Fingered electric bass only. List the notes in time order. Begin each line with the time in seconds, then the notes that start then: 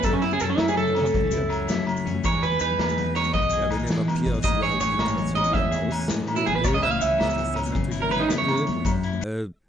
0.04 F#2
0.41 F#2
0.58 F#2
1.14 C#2
1.70 F#3
2.06 F#2
2.25 E2
2.61 E2
2.79 E2
3.33 B1
3.89 E3
4.26 A#1
4.44 A1
4.81 A1
4.99 A1
5.54 E2
6.10 A2
6.47 A1
6.64 C#2
7.03 C#2
7.20 C#2
7.75 G#1
8.32 C#3
8.69 F2
8.86 F#2